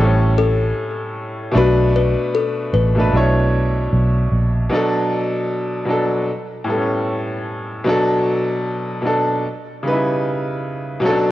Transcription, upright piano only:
Already playing: A2 G3
0.00 A4
0.04 C#4
1.51 B2 A3 D4
1.56 B4
2.95 B2 A3 D4
2.99 B4
3.12 B2 A3 D4 E4
3.17 C#5
4.70 B2 F#3 D4
4.75 A4
5.85 B2 F#3 D4
5.91 A4
6.64 A2 G3
6.69 B3 A4
6.75 C#4
7.84 B2 F#3 D4
7.89 A4
9.02 B2 F#3 D4
9.07 A4
9.83 C#3 G3 D#4
9.88 B4
9.93 E4
11.00 B2 F#3 C#4
11.06 A4
11.10 D4

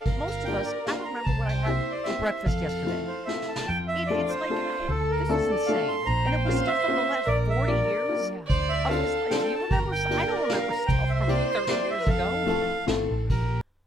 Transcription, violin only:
0.05 A#4
1.20 B4
1.25 C5
2.46 A4
3.27 A4
3.68 F4
4.88 A4
5.28 A4
6.06 C5
7.26 A#4
8.46 D5
8.89 A4
9.69 A#4
10.87 C5
12.07 A4
12.87 A4
13.29 G4

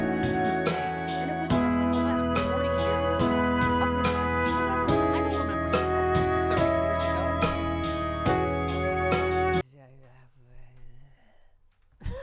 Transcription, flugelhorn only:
Already playing: F#4
1.51 E4
1.94 E4
2.36 C#5
3.20 B4
4.04 B4
4.88 G#4
5.73 F#4
6.58 E4
8.28 F#4
8.70 F#4

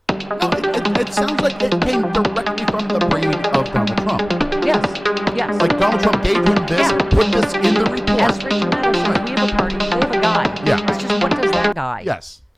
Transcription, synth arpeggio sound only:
0.09 G3
0.31 G#3
0.42 F3
0.52 D4
0.63 G4
0.74 F3
0.85 G#3
0.95 G3
1.17 G#3
1.39 G3
1.60 G#3
1.72 F3
1.82 D4
1.93 G4
2.03 F3
2.15 G#3
2.25 G3
2.46 G#3
2.68 G3
2.90 G#3
3.01 F3
3.11 D4
3.23 G4
3.33 F3
3.44 G#3
3.54 G3
3.76 G#3
3.97 G3
4.19 G#3
4.30 F3
4.40 D4
4.52 G4
4.62 F3
4.74 G#3
4.84 G3
5.05 G#3
5.27 G3
5.49 G#3
5.60 F3
5.70 D4
5.82 G4
5.92 F3
6.03 G#3
6.13 G3
6.35 F3
6.46 G#3
6.56 G4
6.78 C#4
6.90 G3
7.00 G3
7.21 G#3
7.33 F3
7.43 D4
7.54 G4
7.64 F3
7.76 G#3
7.86 G3
8.07 G#3
8.29 G3
8.51 G#3
8.62 F3
8.72 D4
8.83 G4
8.94 F3
9.05 G#3
9.15 G3
9.37 G#3
9.59 G3
9.80 G#3
9.92 F3
10.02 D4
10.13 G4
10.23 F3
10.35 G#3
10.45 G3
10.66 G#3
10.88 G3
11.10 G#3
11.21 F3
11.31 D4
11.43 G4
11.53 F3
11.64 G#3

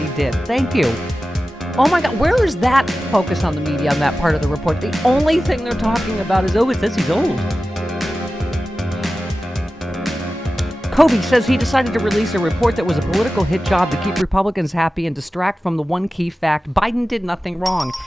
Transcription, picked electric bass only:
0.20 F2
0.33 F2
0.58 F2
0.71 F2
0.84 F2
0.96 F2
1.22 F2
1.35 F2
1.61 F2
1.73 F2
1.86 D#2
1.99 F2
2.25 F2
2.38 F2
2.63 F2
2.76 F2
2.89 F2
3.02 F2
3.27 F2
3.40 F2
3.66 F2
3.78 F2
3.91 D#2
4.04 F2
4.30 F2
4.43 F1
4.68 F2
4.81 F2
4.94 F2
5.07 F2
5.33 D#2
5.45 F2
5.71 F2
5.84 F2
5.97 D#2
6.10 F2
6.35 F2
6.48 F2
6.74 F2
6.86 F2
6.99 F2
7.12 F2
7.38 F2
7.50 F2
7.76 F2
7.89 F2
8.02 D#2
8.15 F2
8.40 F2
8.53 F2
8.79 F2
8.91 F2
9.04 F2
9.17 F2
9.43 F2
9.56 F2
9.81 F2
9.94 F2
10.07 D#2
10.19 F2
10.45 F2
10.58 F2
10.84 F2
10.97 F2
11.10 F2
11.22 F2
11.48 F2
11.61 F2
11.86 F2
11.99 F2
12.12 D#2
12.25 F2
12.51 F2
12.63 F2
12.89 F2
13.01 C2
13.14 F2
13.27 F2
13.53 F2
13.66 F2
13.91 F2
14.04 F2
14.17 D#2

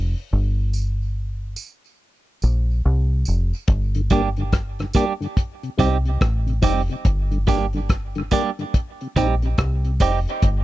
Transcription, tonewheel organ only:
3.96 G2 D3
4.11 G3 A#3 D4
4.38 G2 D3
4.80 G2 D3
4.95 G3 A#3 D4
5.21 G2 D3
5.63 C3
5.78 G3 C4 D#4
6.05 C3
6.47 C3
6.62 G3 C4 D#4
6.90 C3
7.31 G2 D3
7.47 G3 A#3 D4
7.74 G2 D3
8.16 G2 D3
8.31 G3 A#3 D4
8.59 G2 D3
9.01 C3
9.16 G3 C4 D#4
9.42 C3
9.85 C3
10.00 G3 C4 D#4
10.27 C3

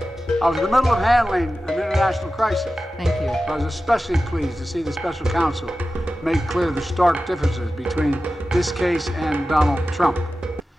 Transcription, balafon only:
Already playing: C#5
0.29 A#4
0.57 C#5
0.86 F5
1.68 D#5
1.91 D#5
1.97 C#5
2.46 D#5
2.52 C#5
3.07 D#5
3.28 G#5
3.34 F5

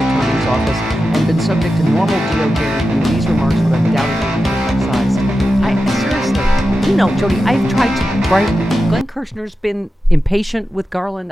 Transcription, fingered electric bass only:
Already playing: C2
0.19 A1
0.67 A1
0.90 A1
1.14 A1
1.39 A1
1.61 A1
1.86 A2
2.10 G2
2.33 A2
2.56 A1
2.80 A1
3.02 E1
3.26 E1
3.51 G2
3.74 A2
3.99 A1
4.22 A1
4.45 C2
4.69 C2
4.94 C2
5.18 C2
5.40 C2
5.65 C3
5.88 A2
6.12 C3
6.35 C2
6.59 C2
6.82 G1
7.05 G1
7.30 A2
7.52 C3
7.76 C2
8.01 G#1
8.25 A1
8.48 A1
8.73 A1
8.94 A1

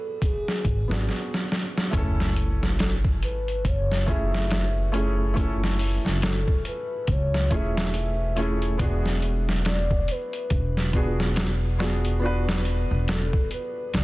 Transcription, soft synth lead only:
Already playing: A4
0.24 G#4
2.81 A4
3.23 B4
3.67 C#5
4.10 E5
6.25 A4
6.68 B4
7.11 C#5
7.54 E5
9.68 D5
10.11 B4
13.12 A4
13.54 B4
13.97 D5

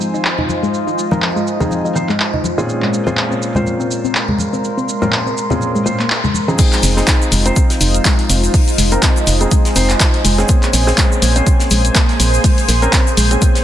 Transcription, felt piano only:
Already playing: F3 C4 D#4 C5
1.11 F3 C4 D#4 A#4
1.60 F3 C4 D#4 G#4
1.95 F3 C4 D#4 C5
2.58 A#2 C4 C#4 F4 G#4
3.07 A#2 C4 C#4 F4 G#4
3.55 A#2 C4 C#4 F4 C5
5.02 A#2 C4 C#4 F4 A#4
5.50 A#2 C4 C#4 F4 G#4
5.86 A#2 C4 C#4 F4 C5
6.48 F3 C4 D#4 G#4
6.59 C4 D#4 G#4
6.97 C4 D#4 G#4
7.46 C4 D#4 C5
8.92 C4 D#4 A#4
9.41 C4 D#4 G#4
9.76 C4 D#4 C5
10.38 C4 C#4 G#4
10.87 C4 C#4 G#4
11.36 C4 C#4 C5
12.82 C4 C#4 A#4
13.31 C4 C#4 G#4

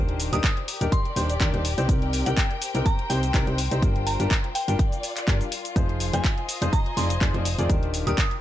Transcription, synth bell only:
0.33 D#6
0.92 C6
2.26 G5
2.86 A#5
3.10 G5
4.07 A#5
4.55 G5
4.68 G5
6.13 G#5
6.73 A#5
6.97 C6
8.07 D#6

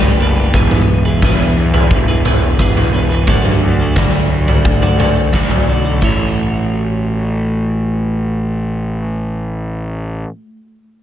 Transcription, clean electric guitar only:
Already playing: G3 A3 D4 G4 B4
0.20 A3 D4 G4 B4
0.36 D4 G4 B4
0.54 E3 B3 E4 G#4 B4
1.05 E4 G#4 B4
1.22 E3 B3 E4 G#4 B4
1.57 muted clean electric guitar stroke
1.74 E4 G#4 B4
2.08 E4 G#4 B4
2.25 B3 E4 G#4 B4
2.44 muted clean electric guitar stroke
2.59 E3 B3 E4 G#4 B4
2.93 B3 E4 G#4 B4
3.11 E4 G#4 B4
3.28 D3 F#3 A3 D4 F#4 D5
3.79 A3 D4 F#4 D5
3.96 D3 F#3 A3 D4 F#4 D5
4.31 muted clean electric guitar stroke
4.48 A3 D4 F#4 D5
4.82 A3 D4 F#4 D5
5.00 A3 D4 F#4 D5
5.17 muted clean electric guitar stroke
5.33 D3 F#3 A3 D4 F#4 D5
5.68 A3 D4 F#4 D5
5.84 A3 D4 F#4 D5
6.01 A3 E4 F#4 C#5

